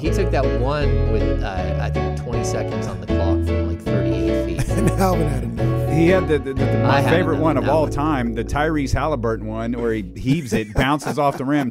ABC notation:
X:1
M:4/4
L:1/16
Q:"Swing" 1/4=142
K:A
V:1 name="Steel-string acoustic guitar"
[C,E,A,CG]2 z2 [C,E,A,CG] z3 [C,E,A,CG]2 [A,CG]2 [C,E,A,CG] z3 | [D,F,A,CF]2 z2 [D,F,A,CF] z3 [D,F,A,CF]2 [A,CF]2 [D,F,A,CF] z3 | [E,A,DEA]2 z2 [E,A,DEA] z3 [E,A,DEA]2 [DEA]2 [E,A,DEA] z3 | [C,E,A,CF]2 z2 [C,E,A,CF] z3 [C,E,A,CF]2 [A,CF]2 [C,E,A,CF] z3 |
[A,,C,E,A,CF]16- | [A,,C,E,A,CF]16 |]
V:2 name="Upright bass" clef=bass
A,,,8 E,,,8 | D,,8 A,,,8 | E,,8 B,,,8 | A,,,8 E,,,8 |
A,,,16- | A,,,16 |]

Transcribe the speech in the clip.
he took that one with uh, I think 20 seconds on the clock from like 38 feet. and Alvin had enough. He had the, the, the, the- my favorite one of of all one. time, the Tyrese Halliburton one, where he heaves it, bounces off the rim.